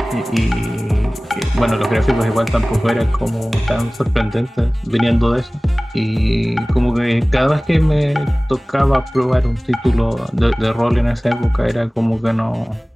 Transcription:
0.11 cabasa
0.26 darbuka ka, cabasa
0.37 finger snap, kick, cabasa
0.52 low woodblock
0.63 cabasa
0.78 cabasa
0.90 kick, darbuka tek, cabasa
1.04 darbuka ka
1.15 cabasa
1.31 cabasa, low woodblock
1.42 finger snap, kick, cabasa
1.57 darbuka ka, darbuka tek
1.68 darbuka ka, cabasa
1.83 darbuka tek, cabasa
1.95 kick, cabasa
2.09 darbuka tek, low woodblock
2.21 cabasa
2.36 cabasa
2.47 finger snap, kick, cabasa
2.63 darbuka tek
2.74 darbuka ka, darbuka dum, cabasa
2.89 cabasa, low woodblock
3.01 kick, cabasa
3.27 cabasa
3.42 cabasa
3.53 finger snap, kick, darbuka tek, darbuka dum, cabasa
3.68 low woodblock
3.79 cabasa
3.94 cabasa
4.06 kick, cabasa
4.20 low woodblock
4.32 cabasa
4.47 cabasa
4.58 kick, cabasa
4.85 cabasa
4.99 cabasa, low woodblock
5.11 kick, cabasa
5.37 cabasa
5.52 cabasa
5.64 kick, cabasa
5.78 low woodblock
5.90 cabasa
6.05 cabasa
6.16 kick, cabasa
6.43 cabasa
6.57 cabasa, low woodblock
6.69 kick, cabasa
6.95 cabasa
7.10 cabasa
7.22 kick, cabasa
7.36 low woodblock
7.48 cabasa
7.63 cabasa
7.75 kick, cabasa
8.01 cabasa
8.16 cabasa, low woodblock
8.27 kick, cabasa
8.53 cabasa
8.69 cabasa
8.80 kick, cabasa
8.95 low woodblock
9.06 cabasa
9.21 cabasa
9.33 kick, cabasa
9.59 cabasa
9.73 cabasa, low woodblock
9.85 kick, cabasa
10.11 cabasa
10.26 cabasa
10.38 kick, cabasa
10.52 low woodblock
10.64 cabasa
10.79 cabasa
10.91 kick, cabasa
11.17 cabasa
11.31 cabasa, low woodblock
11.43 kick, cabasa
11.70 cabasa

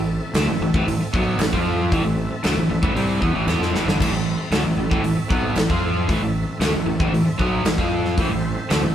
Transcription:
Already playing: A1 A2 E3 C4 A4 E5
0.34 D2 D3 A3, snare, clap, open hi-hat
0.47 A1 A2 E3
0.61 A1 A2 E3
0.74 A1 A2 E3, kick
0.87 A1 A2 E3, open hi-hat
1.00 muted fingered electric bass stroke, muted overdriven electric guitar stroke
1.13 B1 B2 F#3 B3, kick
1.39 A1 A2 E3, snare, clap, open hi-hat
1.53 F2 F3 C4 F4, kick
1.92 A1 A2 E3, kick, open hi-hat
2.05 A1 A2 E3
2.43 D2 D3 A3, snare, clap, open hi-hat
2.57 A1 A2 E3
2.69 A1 A2 E3
2.82 A1 A2 E3, kick
2.95 C2 C3 G3 C4, open hi-hat
3.21 E2 E3 B3, kick
3.33 A1 A2 E3
3.47 E2 E3 B3, snare, clap
3.60 F2 F3 C4, snare
3.73 A1 A2 E3, snare
3.86 G1 G2 D3, snare
4.00 A1 A2 E3 C4 A4 E5, kick, open hi-hat, crash
4.10 A1 A2 E3
4.51 D2 D3 A3, snare, clap, open hi-hat
4.62 A1 A2 E3
4.77 A1 A2 E3
4.91 A1 A2 E3, kick
5.02 A1 A2 E3, open hi-hat
5.16 muted fingered electric bass stroke, muted overdriven electric guitar stroke
5.30 B1 B2 F#3 B3, kick
5.55 A1 A2 E3, snare, clap, open hi-hat
5.69 F2 F3 C4 F4, kick
6.08 A1 A2 E3, kick, open hi-hat
6.20 A1 A2 E3
6.60 D2 D3 A3, snare, clap, open hi-hat
6.73 A1 A2 E3
6.86 A1 A2 E3
6.99 A1 A2 E3, kick
7.12 A1 A2 E3, open hi-hat
7.25 muted fingered electric bass stroke, muted overdriven electric guitar stroke
7.38 B1 B2 F#3 B3, kick
7.65 A1 A2 E3, snare, clap, open hi-hat
7.78 F2 F3 C4 F4, kick
8.05 snare
8.17 A1 A2 E3 C4 A4 C5 E5, kick, open hi-hat
8.31 A1 A2 E3
8.69 D2 D3 A3, snare, clap, open hi-hat
8.83 A1 A2 E3

